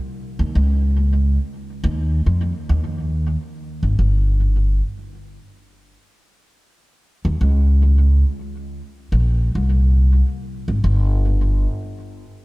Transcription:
upright bass
0.39 D#2
0.55 C#2
1.84 D#2
2.26 F2
2.69 D#2
3.83 G#1
3.99 G1
7.25 D#2
7.41 C#2
9.12 A#1
9.55 C2
10.68 G#1
10.84 G1

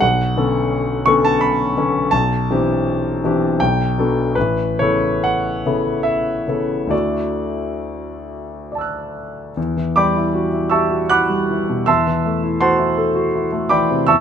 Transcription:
grand piano
0.00 B1 F#5
0.37 D3 B3 C#4 A4
1.06 D3 B3 C#4 A4 C#6
1.25 A5
1.41 B5
1.77 D3 B3 C#4 A4
2.11 B1 A5
2.51 E3 C4 D4 G4
3.24 E3 C4 D4 G4
3.60 B1 G5
3.98 F#3 B3 D4 A4
4.35 A1 B4
4.79 C#3 B3 E4 A4 C#5
5.24 F#5
5.66 C#3 B3 E4 A4
6.03 E5
6.48 C#3 B3 E4 A4
6.87 D2 D3 A3 E4 D5
6.91 F#4
8.72 D5 A5
8.78 E6 F#6
9.57 E2
9.77 E3
9.96 G3 D5 G5 B5 D6
10.17 E4
10.34 F#4
10.52 E4
10.70 G4 E5 A5 C#6 E6
10.90 F#4
11.10 E4 F#5 B5 D6 F#6
11.29 G3
11.51 E3
11.69 B2
11.86 E2 E5 A5 C6 E6
12.07 E3
12.25 A3
12.44 E4
12.61 F#4 C5 F#5 A5 C6
12.79 E4
12.98 A4
13.15 F#4
13.35 E4
13.52 A3
13.69 E3 D5 G5 B5 D6
13.90 C3
14.07 E2 E5 A5 C#6 E6

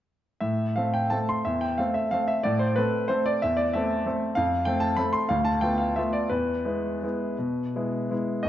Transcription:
grand piano
0.40 A2 E5
0.76 A3 C4 A4 F5
0.94 G5
1.10 A3 C4 A4 A5
1.29 C6
1.45 E2 E5
1.61 G5
1.78 A3 C4 A4 F5
1.94 E5
2.11 A3 C4 A4 F5
2.28 E5
2.43 A2 D5
2.59 C5
2.76 A3 C4 A4 B4
3.08 A3 C4 A4 C5
3.26 D5
3.42 E2 E5
3.57 D5
3.73 A3 C4 A4 E5
4.06 A3 C4 A4
4.35 F2 F5
4.65 A3 C4 A4 G5
4.80 A5
4.96 A3 C4 A4 B5
5.13 C6
5.29 D2 F5
5.45 A5
5.61 A3 B3 F4 G5
5.78 F5
5.96 A3 B3 F4 E5
6.13 D5
6.30 E2 B4
6.65 G#3 B3 E4
7.03 G#3 B3 E4
7.39 B2
7.76 G#3 B3 E4
8.11 G#3 B3 E4
8.43 D#2 D#5

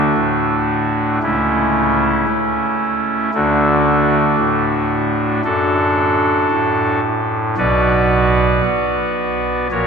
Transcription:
pipe organ
Already playing: D2 D3 A3 D4 F#4
0.17 A2
1.23 C#2 C#3 A3 C#4 E4
2.28 C#4
3.34 D2 D3 A3 D4 F#4
4.39 A2
5.44 F#2 D4 F#4 A4
6.51 A2
7.57 B1 B2 F#4 B4 D5
8.64 B3
9.71 A#1 A#2 F#4 A#4 C#5

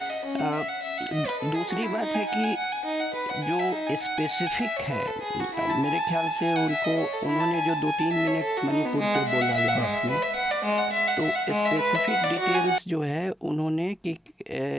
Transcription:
violin
Already playing: F#5
0.10 D#5
0.25 C#4
0.39 F#5
0.54 E5
0.68 F#5
0.83 E5
0.98 F#5
1.13 D#5
1.27 B4
1.40 A4
1.55 G#4
1.70 F#4
1.83 E4
1.99 D#4
2.14 G#5
2.29 F#5
2.44 G#5
2.58 F#5
2.72 G#5
2.85 D#4
3.00 F#5
3.14 B4
3.29 F#5
3.44 G#5
3.59 E5
3.72 D#4
3.87 G#5
4.02 F#5
4.17 G#5
4.32 F#5
4.47 G#5
4.61 E5
4.77 C#5
4.91 B4
5.07 A4
5.22 G#4
5.40 F#4
5.54 E4
5.70 A5
5.85 G#5
5.98 A5
6.13 G#5
6.27 A5
6.41 G#5
6.56 F#5
6.70 E5
6.84 D#5
6.98 C#5
7.13 A4
7.26 E4
7.40 A5
7.55 G#5
7.69 A5
7.84 G#5
7.99 A5
8.13 E5
8.28 C#5
8.42 A4
8.57 F#4
8.70 D#4
8.85 B3
8.98 G#3
9.14 F#5
9.28 E5
9.41 F#5
9.54 E5
9.68 F#5
9.81 G#3
9.94 E5
10.09 B4
10.22 E5
10.36 F#5
10.51 D5
10.64 G#3
10.78 F#5
10.93 E5
11.08 F#5
11.22 E5
11.35 F#5
11.50 G#3
11.66 E5
11.79 B4
11.95 E5
12.10 F#5
12.24 D5
12.39 F#4
12.55 G#5
12.69 F#5

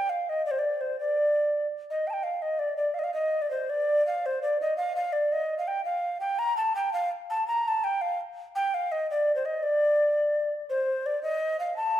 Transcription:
recorder
Already playing: G5
0.09 F5
0.29 D#5
0.46 D5
0.51 C5
0.59 D5
0.81 C5
1.00 D5
1.90 D#5
2.07 G5 A5
2.13 G5
2.23 F5
2.42 D#5
2.59 D5
2.77 D5
2.94 F5
2.99 D#5
3.04 F5
3.14 D#5
3.42 D5
3.51 C5
3.70 D5
4.07 F5
4.26 C5
4.42 D5
4.61 D#5
4.77 F5
4.96 F5
5.13 D5
5.32 D#5
5.58 F5
5.68 G5
5.85 F5
6.20 G5
6.39 A#5
6.57 A5
6.75 G5
6.93 F5
7.30 A5
7.48 A#5
7.68 A5
7.84 G5
8.01 F5
8.56 G5
8.74 F5
8.92 D#5
9.11 D5
9.35 C5
9.45 D#5
9.63 D5
10.70 C5
11.06 D5
11.23 D#5
11.60 F5
11.77 A5

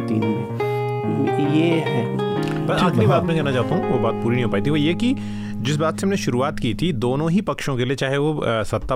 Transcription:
hollow-body jazz guitar
Already playing: A#2 A#3 C#4 F4 C#5
0.22 G#2 A#4
0.49 A#2
0.60 B2 G#4
1.03 A2
1.27 B2 G4
1.44 C3 G3 D#4
1.72 A#4
1.86 G3 A#4
2.19 G#4
2.36 D#3 G#3 C#4 F4
2.87 F3
3.24 F#3
3.41 G#2
3.52 G#3
3.62 C4
3.72 F#4
3.83 G#4

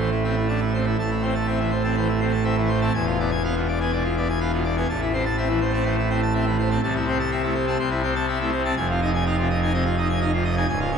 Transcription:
pipe organ
Already playing: A1 A2
0.11 E4
0.24 C4 E5
0.36 E4
0.48 D4 A5
0.61 E4
0.74 C4 C5
0.86 E4
0.98 A1 A2 A5
1.11 E4
1.22 C4 C5
1.35 A5
1.47 C4 E5
1.59 E3 E4
1.71 C5
1.84 C4 A5
1.97 E3 C5
2.08 E4
2.20 C4 C5
2.32 A5
2.44 C4 E5
2.57 E3 E4
2.69 C5
2.81 C4 A5
2.94 E1 E2 G#5
3.07 F4
3.20 B3 D5
3.31 G#5
3.44 B3 F5
3.57 B2 F4
3.68 D5
3.81 B3 G#5
3.92 B2 D5
4.04 F4
4.17 B3 D5
4.29 G#5
4.40 B3 F5
4.53 B2 F4
4.65 D5
4.77 B3 G#5
4.89 A1 A2 A5
5.02 E4
5.13 C4 C5
5.25 A5
5.37 C4 E5
5.49 E3 E4
5.61 C5
5.73 C4 A5
5.85 E3 C5
5.98 E4
6.10 C4 C5
6.23 A5
6.34 C4 E5
6.46 E3 E4
6.58 C5
6.70 C4 A5
6.83 C2 C3 A5
6.95 E4
7.07 C4 C5
7.20 A5
7.31 C4 E5
7.43 A3 E4
7.55 C5
7.67 C4 A5
7.79 C2 C3 C5
7.91 E4
8.03 C4 C5
8.15 A5
8.28 C4 E5
8.40 A3 E4
8.52 C5
8.65 C4 A5
8.77 F1 F2 G#5
8.90 F4
9.02 D#4 D#5
9.15 G#5
9.26 D#4 F5
9.38 C3 F4
9.50 D#5
9.63 D#4 G#5
9.74 C3 D#5
9.86 F4
9.97 D#4 D#5
10.09 G#5
10.21 D#4 F5
10.33 C3 F4
10.45 D#5
10.57 D#4 G#5
10.68 C#1 C#2 G#5
10.80 F4
10.92 C#4 C#5

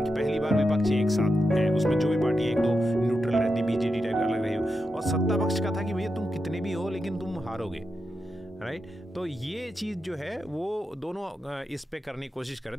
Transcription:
grand piano
Already playing: A2 A3 F#4 A4 C#5 E5 F#5
0.18 A4
0.50 G#2 D#5
0.84 F#4
1.18 D#3
1.50 F#4 C#5
1.85 D#4 B4
2.21 F#4
2.56 A#2 C#5
2.95 F#4
3.33 A#3 E5
3.73 F#4
4.13 E4 F#5
4.59 F#4
5.03 F#2 F#5
5.12 F#3
5.19 E4
5.26 A4
5.32 C#5
5.40 A5

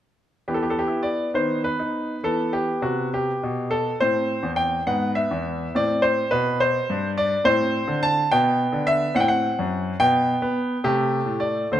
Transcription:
grand piano
0.48 E3 B3 G4
0.54 A4
0.63 G4
0.70 A4
0.79 G4
0.87 E4
1.03 D5
1.34 D#3 B3 C5
1.64 B4
1.79 D#4
2.23 E3 B3 A4
2.53 G4
2.82 C3 F#4
3.14 G4
3.43 B2
3.71 A4
4.00 A2 C4 C5
4.43 E2
4.56 G5
4.87 G#2 B3 F#5
5.15 E5
5.31 E2
5.75 A2 C4 D5
6.02 C5
6.31 B2 B4
6.60 C5
6.90 G2
7.18 D5
7.44 A2 C4 C5
7.88 D3
8.03 A5
8.31 B2 B3 G5
8.72 D3
8.87 E5
9.15 A2 C4 F#5
9.20 G5
9.28 F#5
9.59 F#2
10.00 B2 B3 G5
10.42 B3
10.84 C3 A3 G4
11.25 A2
11.40 D5
11.72 D3 A3 C5

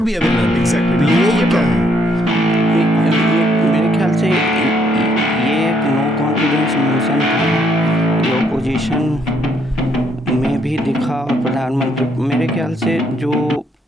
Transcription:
overdriven electric guitar
0.21 A#2 F3 A#3
1.07 A#2 F3 A#3
2.27 A2 E3 A3
3.12 A2 E3 A3
4.31 D2 A2 D3
5.16 D2 A2 D3
6.35 D2 A2 D3
7.20 D2 A2 D3
7.37 A2 E3 A3
8.23 A2 E3 A3
8.41 D2 A2
8.75 D2 A2
8.92 D2 B2
9.27 D2 B2
9.44 D2 C3
9.78 D2 C3
9.94 D2 B2
10.27 D2 B2
10.45 D2 A2
10.78 D2 A2
10.95 D2 B2
11.29 D2 B2
11.46 D2 C3
11.81 D2 C3
11.98 D2 B2
12.32 D2 B2
12.49 D2 A2
12.82 D2 A2
12.99 D2 B2
13.33 D2 B2
13.50 D2 C3

